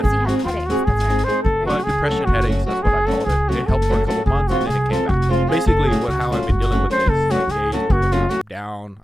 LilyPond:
<<
  \new Staff \with { instrumentName = "Flugelhorn" } { \time 7/8 \tempo 4 = 149 gis'8 fis'8 eis'8 fis'8 gis'4 bis'8 | a'8 fis'8 gis'8 a'8 fis'8 r8 fis'8 | gis'8 a'8 gis'8 fis'8 a'4 a'8 | aes'8 fis'8 aes'8 a'8 fis'8 f'8 aes'8 |
a'8 gis'8 fis'8 eis'8 fis'4 bis'8 | a'8 fis'8 gis'8 a'8 fis'8 eis'8 fis'8 | }
  \new Staff \with { instrumentName = "Nylon-string guitar" } { \time 7/8 r8 <gis bis dis' gis'>8 r8 <gis bis dis' gis'>8 r8 <gis bis dis' gis'>8 <gis bis dis' gis'>8 | r8 <fis a cis' fis'>8 r8 <fis a cis' fis'>8 r8 <fis a cis' fis'>8 <fis a cis' fis'>8 | r8 <fis a cis' fis'>8 r8 <fis a cis' fis'>8 r8 <fis a cis' fis'>8 <fis a cis' fis'>8 | r8 <f aes c' f'>8 r8 <f aes c' f'>8 r8 <f aes c' f'>8 <f aes c' f'>8 |
r8 <fis a cis' fis'>8 r8 <fis a cis' fis'>8 r8 <fis a cis' fis'>8 <fis a cis' fis'>8 | r8 <fis a cis' fis'>8 r8 <fis a cis' fis'>8 r8 <fis a cis' fis'>8 <fis a cis' fis'>8 | }
  \new Staff \with { instrumentName = "Upright bass" } { \clef bass \time 7/8 gis,,4 dis,4 gis,,4. | fis,,4 cis,4 fis,,4. | fis,,4 cis,4 fis,,4. | f,,4 c,4 f,,4. |
fis,,4 cis,4 fis,,4. | fis,,4 cis,4 fis,,4. | }
  \new DrumStaff \with { instrumentName = "Drums" } \drummode { \time 7/8 bd8 sn16 sn16 sn16 sn16 sn8 bd16 sn16 sn16 sn16 sn8 | bd8 sn16 sn16 sn4 bd16 sn16 sn8 sn8 | bd8 sn16 sn16 sn8 sn8 bd16 sn16 sn8 sn8 | bd8 sn16 sn16 sn8 sn8 bd16 sn16 sn8 sn8 |
bd8 sn16 sn16 sn16 sn16 sn16 sn16 bd16 sn16 sn8 sn16 sn16 | bd8 sn16 sn16 sn8 sn8 bd16 sn16 sn8 sn8 | }
>>